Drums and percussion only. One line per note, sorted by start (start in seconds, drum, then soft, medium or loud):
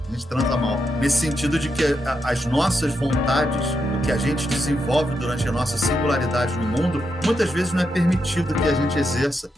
0.40 kick loud
0.40 closed hi-hat medium
0.87 closed hi-hat soft
1.31 closed hi-hat medium
1.77 snare loud
1.77 closed hi-hat medium
2.22 closed hi-hat medium
2.67 kick loud
2.67 closed hi-hat medium
3.13 kick loud
3.13 closed hi-hat medium
3.58 closed hi-hat soft
4.03 kick medium
4.03 closed hi-hat medium
4.49 snare loud
4.49 closed hi-hat medium
4.94 closed hi-hat medium
5.40 kick loud
5.40 closed hi-hat medium
5.85 kick loud
5.85 closed hi-hat medium
6.31 closed hi-hat soft
6.77 closed hi-hat medium
7.22 snare loud
7.22 closed hi-hat medium
7.67 closed hi-hat medium
8.12 kick loud
8.12 closed hi-hat medium
8.58 kick loud
8.58 closed hi-hat medium
9.03 closed hi-hat soft